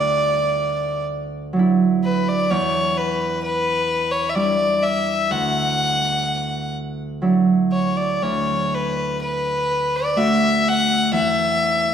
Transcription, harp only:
Already playing: D2 E4 F#4
1.53 F#3 D4
1.59 E4
2.51 E2
4.35 G3 D4 E4
5.31 D2
7.22 F#3 D4 E4
8.22 D2
10.16 A3 D4 F#4
11.12 E2

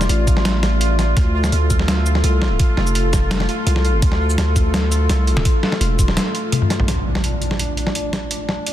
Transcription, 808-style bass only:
0.09 A1
1.17 D2
1.52 D2
2.24 C2
2.77 F1
3.67 C2
4.02 D2
4.38 D2
5.09 C2
5.81 E1

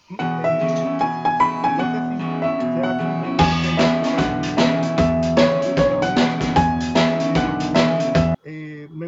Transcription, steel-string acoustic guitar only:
0.20 E2
0.59 E3 G#3 C#4 E4
0.83 C#4 E4
0.99 B2
1.39 E3 G#3 C#4 E4
1.65 C#4 E4
1.79 E2
2.19 E3 G#3 C#4 E4
2.44 C#4 E4
2.60 B2
2.98 E3 G#3 C#4 E4
3.24 C#4 E4
3.40 E2
3.78 E3 G#3 C#4 E4
4.02 C#4 E4
4.18 B2
4.58 E3 G#3 C#4 E4
4.82 C#4 E4
4.99 E2
5.38 E3 G#3 C#4 E4
5.62 C#4 E4
5.77 B2
6.17 E3 G#3 C#4 E4
6.42 C#4 E4
6.56 E2
6.95 E3 G#3 C#4 E4
7.20 C#4 E4
7.35 B2
7.74 E3 G#3 C#4 E4
8.00 C#4 E4
8.15 E2

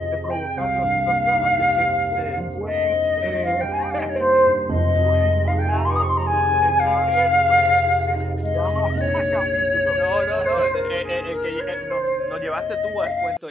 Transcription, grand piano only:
Already playing: F2 C3 C4 F4 G#4 C5
0.03 G#4
0.30 C5
0.57 C2
0.82 G2
1.09 A#3
1.34 D#4
1.59 G4
1.85 C5
2.12 A#4
2.38 C5
2.63 A#4
2.90 C5
3.17 A#4
3.43 C5
3.68 G4
3.93 D#4
4.19 A#3
4.44 G2
4.69 F1 F2
4.96 C3
5.21 G#3
5.47 D#4
5.74 G4
6.00 C5
6.26 G#4
6.52 C5
6.79 G#4
7.06 C5
7.32 G#4
7.58 C5
7.87 G4
8.14 D#4
8.43 G#3
8.72 C3
8.95 A#1 A#3 D#4 G#4 C5

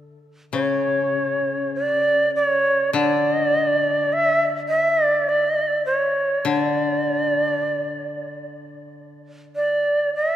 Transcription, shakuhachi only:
0.53 C#5
1.75 D5
2.36 C#5
2.93 D5
4.13 E5
4.68 E5
5.04 D5
5.29 D5
5.86 C#5
6.47 C#5
6.58 D5
9.56 D5
10.15 E5

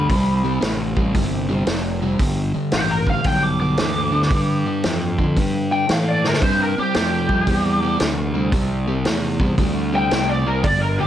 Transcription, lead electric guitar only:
Already playing: B5
2.74 G4
2.91 A#4
3.10 F5
3.26 G5
3.43 D6
3.60 D6
5.72 G5
5.92 F5
6.08 D5
6.28 A#4
6.43 C5
6.62 A#4
6.80 G4
6.96 G4
9.96 G5
10.13 G5
10.29 D5
10.47 A#4
10.64 D5
10.82 A#4
10.98 G4

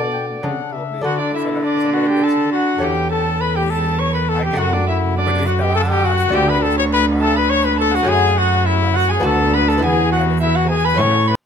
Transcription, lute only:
Already playing: B2 D4 A4
0.43 C#3 D4 A4
1.01 D3 D4 A4
2.78 A3 C#4 A4
2.83 E2
4.53 A3 F#4
4.58 F#2
6.29 A3 D4 F#4
6.33 D2
8.03 A3 C#4 F#4
8.08 F#2
9.20 B3 F#4
9.24 D2
9.78 B3 E4
9.82 E2
10.94 A3 C#4 E4
10.99 A2

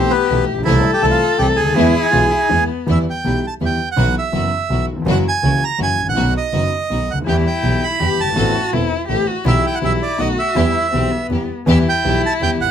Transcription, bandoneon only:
Already playing: C4
0.10 B3
0.65 E4
0.93 G4
1.02 A4
1.11 F4
1.38 G4
1.56 G#4
2.91 E5
3.10 G5
3.47 A5
3.66 G5
3.92 F#5
4.18 E5
5.11 F#5
5.28 G#5
5.64 A#5
5.83 G#5
6.09 F#5
6.37 D#5
7.11 F#5
7.29 G5
7.47 G5
7.83 B5
8.20 A5
9.48 E5
9.66 G5
9.75 F#5
9.85 E5
10.02 D5
10.20 D#5
10.39 E5
11.71 E5
11.89 G5
12.26 A5
12.43 G5
12.61 F#5

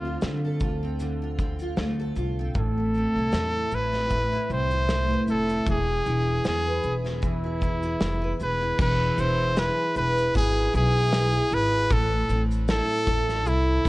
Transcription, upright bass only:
Already playing: D2
0.23 D3
0.61 D2
1.78 D2
2.16 C2
2.55 A1
3.15 C2
3.33 E2
3.72 A1
4.50 C2
5.27 F1
5.67 E1
6.06 E1
6.45 E2
6.84 E1
8.01 F1
8.40 E1
8.79 E1
9.18 E1
9.96 E1
10.35 G#1
10.74 B1
11.52 G#1
11.91 A1
12.29 A1
13.07 A1
13.46 C2
13.85 A1

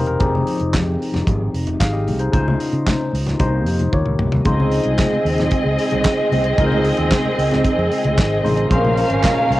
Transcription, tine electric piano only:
Already playing: C3 C4 D#4 G4 A#4 C5 D#5 F5 G5 A#5
0.07 A#4
0.19 F3 C4 D#4 G4 G#4
1.80 G#4 F5
1.93 G4 D#5
2.20 D#4 C5
2.31 C#3 C#4 D#4 F4 C5
3.39 C3 A#3 D#4 G4 C5
3.92 D#3 A#3 F4 G4 C#5
4.44 C#3 G#3 D#4 F4 C5
6.57 C#3 G#3 D#4 F4 A#4
6.66 C5
8.43 C#3 G#3 D#4 F4 C5
8.69 A#2 A#3 C4 G#4 C5
8.77 C#4

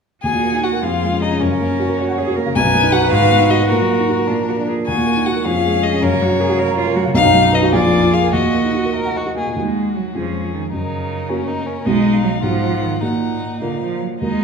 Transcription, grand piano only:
0.23 D#2
0.33 A#2
0.43 A#3
0.54 D#4
0.63 F#4
0.73 A#4
0.83 F2
0.93 F3
1.02 G#3
1.12 C#4
1.22 G#4
1.32 C#4
1.42 F#2
1.51 C#3
1.60 A#3
1.71 C#4
1.80 F#4
1.89 A#4
1.99 C#5
2.09 F#5
2.18 C#5
2.27 F#4
2.37 A#3
2.46 C#3
2.56 B1
2.65 F#2
2.74 B3
2.83 D#4
2.92 F#4
3.02 B4
3.12 G#2
3.22 D#3
3.31 B3
3.40 D#4
3.50 F#4
3.61 B4
3.71 A#2
3.80 F#3
3.90 A#3
4.00 D#4
4.09 F#4
4.19 A#4
4.29 A#2
4.39 F3
4.48 A#3
4.59 D4
4.68 F4
4.78 A#4
4.88 D#2
4.97 A#2
5.07 A#3
5.17 D#4
5.26 F#4
5.36 A#4
5.46 F2
5.55 F3
5.65 G#3
5.75 C#4
5.84 G#4
5.93 C#4
6.02 F#2
6.12 C#3
6.22 F#3
6.31 C#4
6.40 A#4
6.49 F#4
6.59 C#5
6.68 A#5
6.77 C#5
6.87 A#4
6.96 F#3
7.05 C#3
7.14 B1
7.24 F#2
7.34 F#3
7.43 D#4
7.53 B4
7.63 F#4
7.72 A#1
7.83 F2
7.93 A#3
8.03 F4
8.13 G#4
8.23 A#4
8.33 D#2
8.44 A#2
8.54 A#3
8.65 D#4
8.75 F#4
8.85 A#4
8.95 D#5
9.05 F#5
9.16 D#5
9.26 F#4
9.36 A#3
9.46 A#2
9.56 D#2 A#3 D#4 F#4
10.15 F2 G#3 C#4 G#4
10.73 F#2
11.29 A#3 C#4 F#4
11.86 B1 B3 D#4 F#4
12.42 G#2 B3 D#4 F#4
13.01 A#2 A#3 D#4 F#4
13.61 A#2 A#3 F4 A#4
14.21 D#2 A#3 F#4 A#4

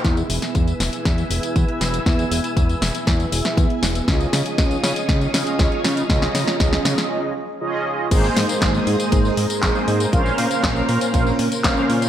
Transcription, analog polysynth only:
0.04 B3 E4 G#4 E5
1.31 B3 E4 G#4 E5
2.06 B3 E4 G#4 E5
3.32 B3 E4 G#4 E5
4.08 C#4 F4 G#4 D#5
5.34 C#4 F4 G#4 D#5
6.10 C#4 F4 G#4 D#5
7.61 C#4 F4 G#4 D#5
8.11 A#3 D#4 G#4 C5
9.63 A#3 D#4 G#4 C5
10.13 C#4 A#4 C5 F5
11.64 C#4 A#4 C5 F5

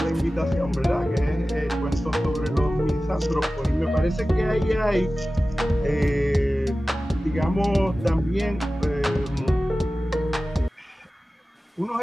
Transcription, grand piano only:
Already playing: A#4
0.41 C#5
0.84 F4
1.05 A4
1.49 A#4
2.14 A#4
2.57 F#4
2.79 A4
3.21 A#4
3.86 D#5
4.29 F#4
4.51 A4
4.94 A#4
5.60 A#4
9.48 F#4
9.70 A4
10.12 A#4

